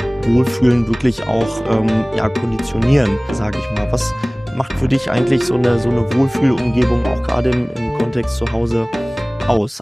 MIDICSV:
0, 0, Header, 1, 5, 480
1, 0, Start_track
1, 0, Time_signature, 4, 2, 24, 8
1, 0, Key_signature, -2, "minor"
1, 0, Tempo, 470625
1, 9765, End_track
2, 0, Start_track
2, 0, Title_t, "Cuban tres"
2, 0, Program_c, 0, 25
2, 0, Note_on_c, 0, 74, 66
2, 222, Note_off_c, 0, 74, 0
2, 234, Note_on_c, 0, 70, 73
2, 702, Note_off_c, 0, 70, 0
2, 720, Note_on_c, 0, 74, 59
2, 1185, Note_off_c, 0, 74, 0
2, 1202, Note_on_c, 0, 70, 72
2, 1433, Note_off_c, 0, 70, 0
2, 1441, Note_on_c, 0, 62, 59
2, 1905, Note_off_c, 0, 62, 0
2, 1921, Note_on_c, 0, 62, 67
2, 2385, Note_off_c, 0, 62, 0
2, 2399, Note_on_c, 0, 67, 55
2, 2864, Note_off_c, 0, 67, 0
2, 2876, Note_on_c, 0, 75, 65
2, 3110, Note_off_c, 0, 75, 0
2, 3120, Note_on_c, 0, 72, 65
2, 3584, Note_off_c, 0, 72, 0
2, 3603, Note_on_c, 0, 75, 68
2, 4066, Note_off_c, 0, 75, 0
2, 4081, Note_on_c, 0, 72, 73
2, 4545, Note_off_c, 0, 72, 0
2, 4557, Note_on_c, 0, 77, 61
2, 5023, Note_off_c, 0, 77, 0
2, 5040, Note_on_c, 0, 72, 71
2, 5271, Note_off_c, 0, 72, 0
2, 5278, Note_on_c, 0, 65, 68
2, 5743, Note_off_c, 0, 65, 0
2, 5759, Note_on_c, 0, 62, 71
2, 6224, Note_off_c, 0, 62, 0
2, 6243, Note_on_c, 0, 67, 67
2, 6706, Note_off_c, 0, 67, 0
2, 6722, Note_on_c, 0, 75, 68
2, 6952, Note_off_c, 0, 75, 0
2, 6961, Note_on_c, 0, 72, 67
2, 7425, Note_off_c, 0, 72, 0
2, 7437, Note_on_c, 0, 74, 72
2, 7903, Note_off_c, 0, 74, 0
2, 7917, Note_on_c, 0, 69, 67
2, 8383, Note_off_c, 0, 69, 0
2, 8395, Note_on_c, 0, 74, 57
2, 8862, Note_off_c, 0, 74, 0
2, 8881, Note_on_c, 0, 69, 63
2, 9112, Note_off_c, 0, 69, 0
2, 9118, Note_on_c, 0, 62, 65
2, 9583, Note_off_c, 0, 62, 0
2, 9602, Note_on_c, 0, 62, 65
2, 9765, Note_off_c, 0, 62, 0
2, 9765, End_track
3, 0, Start_track
3, 0, Title_t, "Nylon-string guitar"
3, 0, Program_c, 1, 24
3, 23, Note_on_c, 1, 67, 76
3, 1409, Note_off_c, 1, 67, 0
3, 1690, Note_on_c, 1, 67, 78
3, 2165, Note_on_c, 1, 69, 81
3, 2178, Note_off_c, 1, 67, 0
3, 2654, Note_off_c, 1, 69, 0
3, 2658, Note_on_c, 1, 70, 75
3, 2895, Note_off_c, 1, 70, 0
3, 2899, Note_on_c, 1, 72, 84
3, 2961, Note_off_c, 1, 72, 0
3, 3141, Note_on_c, 1, 70, 75
3, 3614, Note_off_c, 1, 70, 0
3, 3618, Note_on_c, 1, 72, 87
3, 5539, Note_on_c, 1, 67, 80
3, 5585, Note_off_c, 1, 72, 0
3, 6022, Note_off_c, 1, 67, 0
3, 6023, Note_on_c, 1, 69, 78
3, 6484, Note_off_c, 1, 69, 0
3, 6488, Note_on_c, 1, 70, 95
3, 6967, Note_off_c, 1, 70, 0
3, 6971, Note_on_c, 1, 72, 90
3, 7192, Note_off_c, 1, 72, 0
3, 7197, Note_on_c, 1, 75, 92
3, 7262, Note_off_c, 1, 75, 0
3, 7441, Note_on_c, 1, 74, 90
3, 8838, Note_off_c, 1, 74, 0
3, 9358, Note_on_c, 1, 72, 100
3, 9765, Note_off_c, 1, 72, 0
3, 9765, End_track
4, 0, Start_track
4, 0, Title_t, "Upright bass"
4, 0, Program_c, 2, 32
4, 0, Note_on_c, 2, 31, 94
4, 338, Note_off_c, 2, 31, 0
4, 355, Note_on_c, 2, 43, 71
4, 584, Note_off_c, 2, 43, 0
4, 603, Note_on_c, 2, 31, 79
4, 714, Note_off_c, 2, 31, 0
4, 724, Note_on_c, 2, 29, 68
4, 1177, Note_off_c, 2, 29, 0
4, 1202, Note_on_c, 2, 31, 76
4, 1884, Note_off_c, 2, 31, 0
4, 1917, Note_on_c, 2, 31, 90
4, 2259, Note_off_c, 2, 31, 0
4, 2280, Note_on_c, 2, 43, 75
4, 2507, Note_off_c, 2, 43, 0
4, 2522, Note_on_c, 2, 31, 77
4, 2634, Note_off_c, 2, 31, 0
4, 2641, Note_on_c, 2, 29, 70
4, 2867, Note_off_c, 2, 29, 0
4, 2878, Note_on_c, 2, 36, 96
4, 3106, Note_off_c, 2, 36, 0
4, 3123, Note_on_c, 2, 36, 72
4, 3804, Note_off_c, 2, 36, 0
4, 3839, Note_on_c, 2, 33, 92
4, 4180, Note_off_c, 2, 33, 0
4, 4204, Note_on_c, 2, 45, 70
4, 4429, Note_off_c, 2, 45, 0
4, 4437, Note_on_c, 2, 33, 75
4, 4551, Note_off_c, 2, 33, 0
4, 4556, Note_on_c, 2, 31, 76
4, 4785, Note_off_c, 2, 31, 0
4, 4794, Note_on_c, 2, 29, 102
4, 5023, Note_off_c, 2, 29, 0
4, 5028, Note_on_c, 2, 29, 75
4, 5717, Note_off_c, 2, 29, 0
4, 5750, Note_on_c, 2, 31, 90
4, 6096, Note_off_c, 2, 31, 0
4, 6117, Note_on_c, 2, 43, 76
4, 6342, Note_off_c, 2, 43, 0
4, 6348, Note_on_c, 2, 31, 77
4, 6466, Note_off_c, 2, 31, 0
4, 6472, Note_on_c, 2, 29, 79
4, 6703, Note_off_c, 2, 29, 0
4, 6713, Note_on_c, 2, 36, 99
4, 6943, Note_off_c, 2, 36, 0
4, 6948, Note_on_c, 2, 36, 80
4, 7637, Note_off_c, 2, 36, 0
4, 7672, Note_on_c, 2, 38, 88
4, 8017, Note_off_c, 2, 38, 0
4, 8030, Note_on_c, 2, 50, 69
4, 8261, Note_off_c, 2, 50, 0
4, 8272, Note_on_c, 2, 38, 82
4, 8381, Note_off_c, 2, 38, 0
4, 8387, Note_on_c, 2, 36, 76
4, 8848, Note_off_c, 2, 36, 0
4, 8870, Note_on_c, 2, 38, 66
4, 9089, Note_off_c, 2, 38, 0
4, 9111, Note_on_c, 2, 36, 73
4, 9330, Note_off_c, 2, 36, 0
4, 9351, Note_on_c, 2, 33, 75
4, 9570, Note_off_c, 2, 33, 0
4, 9597, Note_on_c, 2, 31, 92
4, 9765, Note_off_c, 2, 31, 0
4, 9765, End_track
5, 0, Start_track
5, 0, Title_t, "Drums"
5, 0, Note_on_c, 9, 65, 81
5, 1, Note_on_c, 9, 63, 30
5, 99, Note_off_c, 9, 65, 0
5, 103, Note_off_c, 9, 63, 0
5, 243, Note_on_c, 9, 63, 32
5, 345, Note_off_c, 9, 63, 0
5, 476, Note_on_c, 9, 65, 65
5, 476, Note_on_c, 9, 66, 52
5, 478, Note_on_c, 9, 60, 59
5, 480, Note_on_c, 9, 63, 85
5, 578, Note_off_c, 9, 65, 0
5, 578, Note_off_c, 9, 66, 0
5, 580, Note_off_c, 9, 60, 0
5, 582, Note_off_c, 9, 63, 0
5, 719, Note_on_c, 9, 63, 31
5, 724, Note_on_c, 9, 60, 33
5, 821, Note_off_c, 9, 63, 0
5, 826, Note_off_c, 9, 60, 0
5, 954, Note_on_c, 9, 65, 86
5, 957, Note_on_c, 9, 63, 34
5, 965, Note_on_c, 9, 60, 58
5, 1056, Note_off_c, 9, 65, 0
5, 1059, Note_off_c, 9, 63, 0
5, 1067, Note_off_c, 9, 60, 0
5, 1196, Note_on_c, 9, 60, 30
5, 1204, Note_on_c, 9, 63, 32
5, 1298, Note_off_c, 9, 60, 0
5, 1306, Note_off_c, 9, 63, 0
5, 1435, Note_on_c, 9, 65, 76
5, 1439, Note_on_c, 9, 60, 68
5, 1439, Note_on_c, 9, 61, 75
5, 1441, Note_on_c, 9, 63, 37
5, 1537, Note_off_c, 9, 65, 0
5, 1541, Note_off_c, 9, 60, 0
5, 1541, Note_off_c, 9, 61, 0
5, 1543, Note_off_c, 9, 63, 0
5, 1595, Note_on_c, 9, 65, 61
5, 1681, Note_on_c, 9, 60, 31
5, 1697, Note_off_c, 9, 65, 0
5, 1758, Note_on_c, 9, 66, 91
5, 1783, Note_off_c, 9, 60, 0
5, 1860, Note_off_c, 9, 66, 0
5, 1918, Note_on_c, 9, 60, 57
5, 1921, Note_on_c, 9, 63, 31
5, 1922, Note_on_c, 9, 65, 63
5, 2020, Note_off_c, 9, 60, 0
5, 2023, Note_off_c, 9, 63, 0
5, 2024, Note_off_c, 9, 65, 0
5, 2159, Note_on_c, 9, 60, 33
5, 2165, Note_on_c, 9, 63, 30
5, 2261, Note_off_c, 9, 60, 0
5, 2267, Note_off_c, 9, 63, 0
5, 2401, Note_on_c, 9, 65, 77
5, 2401, Note_on_c, 9, 66, 53
5, 2402, Note_on_c, 9, 60, 56
5, 2402, Note_on_c, 9, 75, 55
5, 2407, Note_on_c, 9, 63, 81
5, 2503, Note_off_c, 9, 65, 0
5, 2503, Note_off_c, 9, 66, 0
5, 2504, Note_off_c, 9, 60, 0
5, 2504, Note_off_c, 9, 75, 0
5, 2509, Note_off_c, 9, 63, 0
5, 2641, Note_on_c, 9, 65, 59
5, 2643, Note_on_c, 9, 60, 35
5, 2644, Note_on_c, 9, 63, 81
5, 2743, Note_off_c, 9, 65, 0
5, 2745, Note_off_c, 9, 60, 0
5, 2746, Note_off_c, 9, 63, 0
5, 2879, Note_on_c, 9, 65, 70
5, 2881, Note_on_c, 9, 60, 53
5, 2885, Note_on_c, 9, 63, 33
5, 2981, Note_off_c, 9, 65, 0
5, 2983, Note_off_c, 9, 60, 0
5, 2987, Note_off_c, 9, 63, 0
5, 3116, Note_on_c, 9, 65, 79
5, 3119, Note_on_c, 9, 75, 52
5, 3121, Note_on_c, 9, 60, 28
5, 3128, Note_on_c, 9, 63, 31
5, 3218, Note_off_c, 9, 65, 0
5, 3221, Note_off_c, 9, 75, 0
5, 3223, Note_off_c, 9, 60, 0
5, 3230, Note_off_c, 9, 63, 0
5, 3355, Note_on_c, 9, 66, 76
5, 3362, Note_on_c, 9, 60, 64
5, 3362, Note_on_c, 9, 61, 69
5, 3364, Note_on_c, 9, 63, 33
5, 3457, Note_off_c, 9, 66, 0
5, 3464, Note_off_c, 9, 60, 0
5, 3464, Note_off_c, 9, 61, 0
5, 3466, Note_off_c, 9, 63, 0
5, 3599, Note_on_c, 9, 65, 58
5, 3602, Note_on_c, 9, 63, 32
5, 3701, Note_off_c, 9, 65, 0
5, 3704, Note_off_c, 9, 63, 0
5, 3839, Note_on_c, 9, 65, 80
5, 3841, Note_on_c, 9, 75, 60
5, 3842, Note_on_c, 9, 60, 56
5, 3842, Note_on_c, 9, 63, 32
5, 3941, Note_off_c, 9, 65, 0
5, 3943, Note_off_c, 9, 75, 0
5, 3944, Note_off_c, 9, 60, 0
5, 3944, Note_off_c, 9, 63, 0
5, 4081, Note_on_c, 9, 63, 34
5, 4183, Note_off_c, 9, 63, 0
5, 4319, Note_on_c, 9, 63, 87
5, 4319, Note_on_c, 9, 65, 55
5, 4319, Note_on_c, 9, 66, 49
5, 4321, Note_on_c, 9, 60, 59
5, 4421, Note_off_c, 9, 63, 0
5, 4421, Note_off_c, 9, 65, 0
5, 4421, Note_off_c, 9, 66, 0
5, 4423, Note_off_c, 9, 60, 0
5, 4559, Note_on_c, 9, 60, 33
5, 4561, Note_on_c, 9, 63, 29
5, 4661, Note_off_c, 9, 60, 0
5, 4663, Note_off_c, 9, 63, 0
5, 4793, Note_on_c, 9, 60, 61
5, 4797, Note_on_c, 9, 65, 81
5, 4800, Note_on_c, 9, 75, 59
5, 4804, Note_on_c, 9, 63, 29
5, 4895, Note_off_c, 9, 60, 0
5, 4899, Note_off_c, 9, 65, 0
5, 4902, Note_off_c, 9, 75, 0
5, 4906, Note_off_c, 9, 63, 0
5, 5040, Note_on_c, 9, 60, 30
5, 5042, Note_on_c, 9, 63, 28
5, 5142, Note_off_c, 9, 60, 0
5, 5144, Note_off_c, 9, 63, 0
5, 5273, Note_on_c, 9, 60, 65
5, 5273, Note_on_c, 9, 61, 72
5, 5274, Note_on_c, 9, 65, 64
5, 5274, Note_on_c, 9, 66, 79
5, 5276, Note_on_c, 9, 63, 33
5, 5375, Note_off_c, 9, 60, 0
5, 5375, Note_off_c, 9, 61, 0
5, 5376, Note_off_c, 9, 65, 0
5, 5376, Note_off_c, 9, 66, 0
5, 5378, Note_off_c, 9, 63, 0
5, 5512, Note_on_c, 9, 60, 31
5, 5514, Note_on_c, 9, 65, 80
5, 5517, Note_on_c, 9, 75, 57
5, 5614, Note_off_c, 9, 60, 0
5, 5616, Note_off_c, 9, 65, 0
5, 5619, Note_off_c, 9, 75, 0
5, 5751, Note_on_c, 9, 60, 62
5, 5751, Note_on_c, 9, 65, 67
5, 5755, Note_on_c, 9, 63, 35
5, 5853, Note_off_c, 9, 60, 0
5, 5853, Note_off_c, 9, 65, 0
5, 5857, Note_off_c, 9, 63, 0
5, 5993, Note_on_c, 9, 60, 33
5, 5997, Note_on_c, 9, 63, 32
5, 6095, Note_off_c, 9, 60, 0
5, 6099, Note_off_c, 9, 63, 0
5, 6228, Note_on_c, 9, 60, 58
5, 6234, Note_on_c, 9, 65, 82
5, 6234, Note_on_c, 9, 66, 54
5, 6236, Note_on_c, 9, 63, 79
5, 6237, Note_on_c, 9, 75, 59
5, 6330, Note_off_c, 9, 60, 0
5, 6336, Note_off_c, 9, 65, 0
5, 6336, Note_off_c, 9, 66, 0
5, 6338, Note_off_c, 9, 63, 0
5, 6339, Note_off_c, 9, 75, 0
5, 6467, Note_on_c, 9, 60, 33
5, 6474, Note_on_c, 9, 63, 83
5, 6475, Note_on_c, 9, 65, 54
5, 6569, Note_off_c, 9, 60, 0
5, 6576, Note_off_c, 9, 63, 0
5, 6577, Note_off_c, 9, 65, 0
5, 6707, Note_on_c, 9, 60, 55
5, 6710, Note_on_c, 9, 65, 63
5, 6711, Note_on_c, 9, 63, 30
5, 6809, Note_off_c, 9, 60, 0
5, 6812, Note_off_c, 9, 65, 0
5, 6813, Note_off_c, 9, 63, 0
5, 6952, Note_on_c, 9, 60, 30
5, 6953, Note_on_c, 9, 65, 85
5, 6954, Note_on_c, 9, 63, 27
5, 6955, Note_on_c, 9, 75, 55
5, 7054, Note_off_c, 9, 60, 0
5, 7055, Note_off_c, 9, 65, 0
5, 7056, Note_off_c, 9, 63, 0
5, 7057, Note_off_c, 9, 75, 0
5, 7189, Note_on_c, 9, 60, 62
5, 7189, Note_on_c, 9, 61, 74
5, 7193, Note_on_c, 9, 63, 37
5, 7193, Note_on_c, 9, 66, 79
5, 7291, Note_off_c, 9, 60, 0
5, 7291, Note_off_c, 9, 61, 0
5, 7295, Note_off_c, 9, 63, 0
5, 7295, Note_off_c, 9, 66, 0
5, 7431, Note_on_c, 9, 63, 32
5, 7436, Note_on_c, 9, 65, 64
5, 7533, Note_off_c, 9, 63, 0
5, 7538, Note_off_c, 9, 65, 0
5, 7671, Note_on_c, 9, 60, 58
5, 7675, Note_on_c, 9, 63, 30
5, 7675, Note_on_c, 9, 65, 81
5, 7676, Note_on_c, 9, 75, 63
5, 7773, Note_off_c, 9, 60, 0
5, 7777, Note_off_c, 9, 63, 0
5, 7777, Note_off_c, 9, 65, 0
5, 7778, Note_off_c, 9, 75, 0
5, 7917, Note_on_c, 9, 63, 30
5, 8019, Note_off_c, 9, 63, 0
5, 8153, Note_on_c, 9, 60, 59
5, 8158, Note_on_c, 9, 63, 90
5, 8159, Note_on_c, 9, 65, 57
5, 8159, Note_on_c, 9, 66, 49
5, 8255, Note_off_c, 9, 60, 0
5, 8260, Note_off_c, 9, 63, 0
5, 8261, Note_off_c, 9, 65, 0
5, 8261, Note_off_c, 9, 66, 0
5, 8394, Note_on_c, 9, 60, 34
5, 8397, Note_on_c, 9, 63, 30
5, 8496, Note_off_c, 9, 60, 0
5, 8499, Note_off_c, 9, 63, 0
5, 8634, Note_on_c, 9, 65, 77
5, 8635, Note_on_c, 9, 75, 65
5, 8637, Note_on_c, 9, 60, 57
5, 8639, Note_on_c, 9, 63, 29
5, 8736, Note_off_c, 9, 65, 0
5, 8737, Note_off_c, 9, 75, 0
5, 8739, Note_off_c, 9, 60, 0
5, 8741, Note_off_c, 9, 63, 0
5, 8871, Note_on_c, 9, 60, 30
5, 8882, Note_on_c, 9, 63, 29
5, 8973, Note_off_c, 9, 60, 0
5, 8984, Note_off_c, 9, 63, 0
5, 9108, Note_on_c, 9, 60, 64
5, 9108, Note_on_c, 9, 61, 76
5, 9119, Note_on_c, 9, 65, 68
5, 9119, Note_on_c, 9, 66, 75
5, 9123, Note_on_c, 9, 63, 33
5, 9210, Note_off_c, 9, 60, 0
5, 9210, Note_off_c, 9, 61, 0
5, 9221, Note_off_c, 9, 65, 0
5, 9221, Note_off_c, 9, 66, 0
5, 9225, Note_off_c, 9, 63, 0
5, 9355, Note_on_c, 9, 60, 34
5, 9356, Note_on_c, 9, 65, 78
5, 9357, Note_on_c, 9, 75, 57
5, 9457, Note_off_c, 9, 60, 0
5, 9458, Note_off_c, 9, 65, 0
5, 9459, Note_off_c, 9, 75, 0
5, 9588, Note_on_c, 9, 60, 62
5, 9597, Note_on_c, 9, 65, 60
5, 9599, Note_on_c, 9, 63, 31
5, 9690, Note_off_c, 9, 60, 0
5, 9699, Note_off_c, 9, 65, 0
5, 9701, Note_off_c, 9, 63, 0
5, 9765, End_track
0, 0, End_of_file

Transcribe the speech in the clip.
Wohlfühlen wirklich auch ähm, ja konditionieren, sage ich mal. Was macht für dich eigentlich so eine so eine Wohlfühlumgebung auch gerade im, im Kontext zu Hause aus?